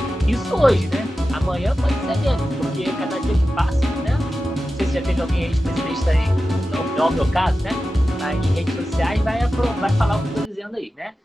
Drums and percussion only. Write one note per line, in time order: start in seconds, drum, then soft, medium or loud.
0.08 closed hi-hat soft
0.20 kick loud
0.20 closed hi-hat medium
0.20 ride medium
0.33 snare soft
0.33 closed hi-hat medium
0.45 closed hi-hat medium
0.57 closed hi-hat soft
0.68 snare soft
0.68 closed hi-hat medium
0.68 ride medium
0.81 closed hi-hat medium
0.93 snare loud
0.93 clap loud
0.93 closed hi-hat medium
1.05 snare medium
1.05 closed hi-hat soft
1.18 closed hi-hat medium
1.18 ride medium
1.30 snare medium
1.30 closed hi-hat medium
1.41 kick loud
1.41 closed hi-hat medium
1.53 snare soft
1.53 closed hi-hat soft
1.65 kick loud
1.65 closed hi-hat medium
1.65 ride medium
1.78 snare soft
1.78 closed hi-hat medium
1.89 snare loud
1.89 clap loud
1.89 closed hi-hat medium
2.02 snare medium
2.02 closed hi-hat soft
2.14 open hi-hat medium
2.14 ride medium
2.26 kick loud
2.26 closed hi-hat medium
2.39 closed hi-hat medium
2.50 snare soft
2.50 closed hi-hat soft
2.62 snare medium
2.62 closed hi-hat medium
2.62 ride medium
2.75 closed hi-hat medium
2.86 snare loud
2.86 clap loud
2.86 closed hi-hat medium
2.99 snare medium
2.99 closed hi-hat soft
3.10 closed hi-hat medium
3.10 ride medium
3.23 snare soft
3.23 closed hi-hat medium
3.34 kick loud
3.34 closed hi-hat medium
3.47 closed hi-hat soft
3.59 kick loud
3.59 closed hi-hat medium
3.59 ride medium
3.71 closed hi-hat medium
3.83 snare loud
3.83 clap loud
3.83 closed hi-hat medium
3.96 closed hi-hat soft
4.07 kick loud
4.07 closed hi-hat medium
4.07 ride medium
4.20 snare medium
4.20 closed hi-hat medium
4.32 closed hi-hat medium
4.45 closed hi-hat soft
4.56 snare soft
4.56 closed hi-hat medium
4.56 ride medium
4.69 closed hi-hat medium
4.81 snare loud
4.81 clap loud
4.81 closed hi-hat medium
4.93 snare soft
4.93 closed hi-hat soft
5.04 closed hi-hat medium
5.04 ride medium
5.17 snare medium
5.17 closed hi-hat medium
5.29 kick loud
5.29 closed hi-hat medium
5.29 closed hi-hat soft
5.41 snare soft
5.41 closed hi-hat soft
5.53 kick loud
5.53 closed hi-hat medium
5.53 ride medium
5.65 snare medium
5.65 closed hi-hat medium
5.77 snare loud
5.77 clap loud
5.77 closed hi-hat medium
5.90 snare soft
5.90 closed hi-hat soft
6.01 open hi-hat medium
6.01 ride medium
6.13 kick loud
6.13 closed hi-hat medium
6.25 closed hi-hat medium
6.25 closed hi-hat soft
6.37 snare soft
6.37 closed hi-hat soft
6.49 snare medium
6.49 closed hi-hat medium
6.49 ride medium
6.63 closed hi-hat medium
6.74 snare loud
6.74 clap loud
6.74 closed hi-hat loud
6.74 closed hi-hat soft
6.86 snare medium
6.86 closed hi-hat soft
6.98 snare medium
6.98 closed hi-hat medium
6.98 ride medium
7.04 snare medium
7.04 closed hi-hat medium
7.10 snare medium
7.10 closed hi-hat medium
7.15 snare medium
7.15 closed hi-hat medium
7.22 kick loud
7.22 closed hi-hat medium
7.35 closed hi-hat soft
7.46 kick loud
7.46 closed hi-hat medium
7.46 ride medium
7.59 closed hi-hat medium
7.70 snare loud
7.70 clap loud
7.70 closed hi-hat loud
7.70 closed hi-hat medium
7.84 closed hi-hat soft
7.94 kick loud
7.94 closed hi-hat medium
7.94 ride medium
8.08 snare medium
8.08 closed hi-hat medium
8.19 closed hi-hat medium
8.19 closed hi-hat soft
8.32 closed hi-hat soft
8.43 snare soft
8.43 closed hi-hat medium
8.43 ride medium
8.56 closed hi-hat medium
8.68 snare loud
8.68 clap loud
8.68 closed hi-hat medium
8.68 closed hi-hat soft
8.79 snare soft
8.79 closed hi-hat soft
8.92 closed hi-hat medium
8.92 ride medium
9.04 snare medium
9.04 closed hi-hat medium
9.16 kick loud
9.16 closed hi-hat medium
9.29 snare soft
9.29 closed hi-hat soft
9.40 kick loud
9.40 closed hi-hat medium
9.40 ride medium
9.52 snare medium
9.52 closed hi-hat medium
9.64 snare loud
9.64 clap loud
9.64 closed hi-hat medium
9.76 snare medium
9.76 closed hi-hat soft
9.89 open hi-hat medium
9.89 ride medium
10.00 kick medium
10.00 closed hi-hat medium
10.12 closed hi-hat medium
10.24 snare soft
10.24 closed hi-hat soft
10.36 snare medium
10.36 closed hi-hat medium
10.36 ride medium